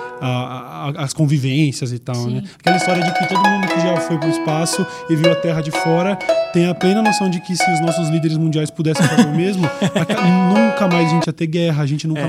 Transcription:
0.00 2.65 B2 medium
0.00 0.04 A#4 medium
0.00 1.08 B4 medium
2.67 2.73 F#5 loud
2.81 2.87 F#5 medium
2.89 2.94 F#5 medium
2.95 3.00 F#5 medium
3.02 3.07 F#5 medium
3.08 3.14 F#5 medium
3.15 3.22 F#5 medium
3.23 3.29 F#5 medium
3.31 3.35 F#5 medium
3.35 3.42 B5 medium
3.44 3.62 G#5 loud
3.63 3.67 F#5 medium
3.67 6.79 E3 medium
3.67 5.19 E5 loud
3.96 6.02 B3 medium
4.22 4.48 E4 soft
4.48 4.72 F#4 soft
4.73 6.20 B4 soft
5.24 5.72 C#5 medium
5.73 9.03 F#3 medium
5.73 6.18 F#5 loud
6.21 6.27 F#5 medium
6.29 6.77 E5 medium
6.81 7.05 F#5 medium
7.05 7.56 G#5 medium
7.60 7.86 F#5 medium
7.87 9.58 E5 medium
8.95 9.03 C#4 soft
9.03 9.58 B3 medium
9.63 10.16 C#4 medium
10.17 11.24 B2 soft
10.17 10.53 B3 medium
10.55 10.90 C#4 medium
10.91 11.21 B3 medium

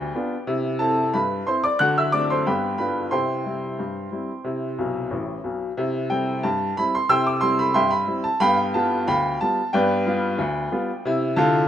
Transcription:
0.00 0.10 D2 medium
0.00 0.45 G4 medium
0.00 0.45 D5 medium
0.00 0.48 G5 medium
0.15 0.33 B3 medium
0.15 0.34 D4 soft
0.15 0.34 F4 medium
0.47 0.75 C3 medium
0.47 0.67 E4 medium
0.79 0.98 C4 medium
0.79 0.99 E4 medium
0.79 1.11 A4 medium
0.79 1.13 A5 medium
1.14 1.42 G2 medium
1.14 1.45 B4 soft
1.14 1.46 B5 medium
1.47 1.65 C4 soft
1.47 1.65 E4 medium
1.47 1.63 C5 medium
1.47 1.63 C6 medium
1.64 1.79 D5 medium
1.64 1.80 D6 medium
1.79 2.08 D3 medium
1.79 2.00 F#4 medium
1.79 1.95 F#5 medium
1.79 1.96 F#6 loud
1.98 2.12 E5 medium
1.98 2.13 E6 medium
2.12 2.31 A3 soft
2.12 2.31 C4 medium
2.12 2.32 D4 soft
2.12 2.28 D5 medium
2.12 2.29 D6 medium
2.30 2.46 C5 medium
2.30 2.46 C6 medium
2.47 2.74 G2 medium
2.47 2.66 B3 soft
2.47 2.77 B4 medium
2.47 2.77 G5 medium
2.47 2.77 B5 medium
2.78 2.97 G3 soft
2.78 2.97 D4 soft
2.78 2.97 F4 soft
2.78 3.10 B4 soft
2.78 3.12 B5 medium
3.11 3.40 C3 medium
3.11 3.31 E4 soft
3.11 5.41 C5 medium
3.11 5.41 G5 medium
3.11 5.45 C6 medium
3.46 3.64 G3 soft
3.46 3.65 C4 soft
3.46 3.64 E4 soft
3.79 4.07 G2 medium
4.12 4.30 G3 soft
4.12 4.31 C4 soft
4.12 4.31 E4 soft
4.44 4.73 C3 medium
4.44 4.65 E4 soft
4.78 5.04 B1 medium
4.78 5.03 B2 medium
5.11 5.36 A1 medium
5.11 5.36 A2 medium
5.44 5.69 B1 medium
5.44 5.69 B2 medium
5.77 6.06 C3 medium
5.77 5.97 E4 medium
6.10 6.29 G3 soft
6.10 6.29 C4 medium
6.10 6.29 E4 soft
6.10 6.43 G5 medium
6.43 6.72 G2 medium
6.43 6.77 A5 medium
6.77 6.96 G3 soft
6.77 6.97 C4 medium
6.77 6.96 E4 medium
6.77 6.94 B5 medium
6.95 7.09 C6 medium
7.09 7.38 C3 medium
7.09 7.29 E4 medium
7.09 7.26 G5 medium
7.09 7.25 C6 medium
7.09 7.26 E6 loud
7.27 7.43 D6 medium
7.41 7.60 G3 soft
7.41 7.61 C4 medium
7.41 7.61 E4 medium
7.41 7.58 C6 medium
7.59 7.76 B5 medium
7.74 8.03 G2 medium
7.74 7.91 E5 medium
7.74 7.91 G5 medium
7.74 7.92 C6 medium
7.91 8.24 B5 medium
8.07 8.26 G3 soft
8.07 8.26 C4 soft
8.07 8.26 E4 medium
8.24 8.41 A5 medium
8.40 8.69 G2 medium
8.40 8.61 B3 medium
8.40 8.57 F5 medium
8.40 8.56 G5 medium
8.40 8.57 B5 loud
8.57 8.74 G5 medium
8.74 8.93 G3 soft
8.74 8.93 B3 medium
8.74 8.93 F4 medium
8.74 9.07 A5 medium
9.08 9.36 D2 medium
9.08 9.38 F5 medium
9.08 9.38 G5 medium
9.08 9.40 B5 medium
9.41 9.59 G3 medium
9.41 9.59 B3 soft
9.41 9.60 F4 soft
9.41 9.73 A5 medium
9.73 10.01 G2 loud
9.73 9.93 B3 medium
9.73 11.01 B4 medium
9.73 11.01 D5 medium
9.73 11.04 G5 medium
10.07 10.24 G3 medium
10.07 10.24 B3 medium
10.07 10.25 F4 medium
10.39 10.66 D2 medium
10.72 10.89 G3 soft
10.72 10.90 B3 medium
10.72 10.90 F4 medium
11.05 11.31 C3 medium
11.05 11.32 E4 medium
11.36 11.63 D3 loud
11.36 11.64 F4 loud
11.36 11.68 A5 loud

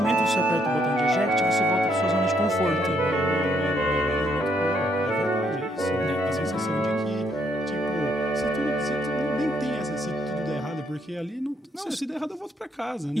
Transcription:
0.00 0.65 A2 medium
0.00 0.61 A2 medium
0.00 1.20 B3 medium
0.00 1.21 E4 medium
0.00 1.21 B4 medium
0.00 0.67 A5 loud
0.04 0.34 E4 medium
0.36 1.29 D4 medium
0.65 1.25 B2 medium
0.65 1.23 B2 medium
0.65 0.98 G5 loud
0.96 1.14 F#5 loud
1.12 1.26 E5 loud
1.22 1.90 A2 medium
1.22 2.44 C#4 medium
1.22 2.45 E4 medium
1.22 2.45 A4 medium
1.27 1.84 A2 medium
1.27 1.88 C#4 medium
1.27 1.90 F#5 loud
1.88 2.50 G2 medium
1.88 2.46 G2 medium
1.88 2.49 E4 medium
1.88 2.67 E5 loud
2.45 3.11 F#2 medium
2.45 3.07 D4 medium
2.45 3.09 A4 medium
2.50 3.08 F#2 medium
2.50 3.11 A4 loud
2.66 2.80 D5 medium
2.81 2.87 C#5 loud
2.97 3.14 B4 loud
3.08 3.74 F#2 medium
3.08 4.34 C4 medium
3.08 4.35 D4 medium
3.08 4.36 A4 medium
3.12 3.71 F#2 medium
3.12 4.43 F#4 loud
3.12 3.45 A4 loud
3.43 3.59 B4 loud
3.61 3.74 D5 loud
3.75 4.42 D2 medium
3.75 4.37 D2 medium
3.75 4.09 C5 loud
4.08 4.24 D5 loud
4.25 4.42 C5 medium
4.37 5.06 G2 medium
4.37 5.04 B3 medium
4.37 5.04 D4 medium
4.37 5.06 G4 medium
4.37 4.76 B4 loud
4.41 5.04 G2 medium
4.41 5.46 D4 medium
4.75 4.91 C#5 loud
4.91 5.08 B4 loud
5.06 5.52 A2 medium
5.06 5.50 A2 medium
5.06 6.48 D4 medium
5.06 6.49 F#4 medium
5.06 5.25 A4 loud
5.25 5.44 F#4 medium
5.42 5.60 G4 medium
5.61 5.67 A4 medium
5.78 6.49 F#2 medium
5.78 6.49 F#4 medium
5.78 5.97 B4 medium
5.99 6.15 C#5 medium
6.16 6.34 E5 medium
6.35 6.41 D5 medium
6.50 7.30 A2 medium
6.50 7.28 A3 soft
6.50 7.29 E4 medium
6.50 6.92 E4 medium
6.50 7.30 G4 soft
6.54 7.29 A2 medium
6.54 7.03 C#5 medium
7.32 10.57 D2 medium
7.32 10.57 D3 medium
7.32 10.57 F#4 medium
7.32 10.57 D5 medium
7.40 10.64 A3 medium
7.47 10.71 D4 medium
7.54 10.78 F#4 medium
7.61 10.85 D5 medium

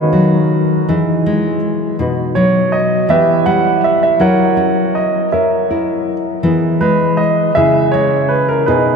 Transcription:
0.00 0.82 D#3 medium
0.00 0.89 B3 soft
0.00 0.87 D#4 medium
0.00 1.57 F#4 soft
0.00 0.83 A4 medium
0.00 1.55 B4 medium
0.13 0.87 F#3 soft
0.89 1.94 E3 medium
0.89 1.94 D#4 soft
0.89 1.95 E4 medium
0.89 1.99 G#4 medium
1.26 1.95 G#3 medium
1.99 3.05 B2 medium
1.99 3.06 D#4 medium
1.99 3.06 F#4 soft
1.99 3.06 B4 medium
2.35 3.09 F#3 soft
2.35 2.73 C#5 medium
2.72 3.06 D#5 medium
3.09 4.23 E3 medium
3.09 4.20 B3 medium
3.09 4.16 G4 soft
3.09 4.17 G4 medium
3.09 4.17 B4 medium
3.09 4.16 B4 medium
3.09 3.47 E5 medium
3.46 4.16 G3 soft
3.46 3.80 F#5 medium
3.84 4.01 E5 medium
4.03 4.21 E5 medium
4.20 6.43 F#3 medium
4.20 5.69 E4 soft
4.20 5.28 A#4 medium
4.20 5.32 A#4 medium
4.20 5.28 C#5 medium
4.20 4.97 F#5 medium
4.57 6.39 C#4 soft
4.95 5.29 D#5 medium
5.32 6.40 A#4 soft
5.32 5.70 A#4 soft
5.32 6.40 C#5 soft
5.32 6.12 E5 medium
5.70 6.39 E4 soft
5.70 6.40 A#4 medium
6.43 7.50 E3 medium
6.43 7.55 B3 soft
6.43 7.51 E4 soft
6.43 7.56 G#4 medium
6.81 7.50 G#3 soft
6.81 7.19 B4 medium
7.17 7.52 D#5 medium
7.55 8.67 C#3 medium
7.55 8.63 E4 soft
7.55 8.63 G#4 medium
7.55 7.93 E5 medium
7.92 8.63 G#3 soft
7.92 8.30 C#5 medium
8.29 8.48 B4 medium
8.49 8.67 A#4 medium
8.66 8.95 B2 medium
8.66 8.95 B3 soft
8.66 8.95 D#4 medium
8.66 8.95 D#4 soft
8.66 8.95 G#4 soft
8.66 8.95 B4 medium

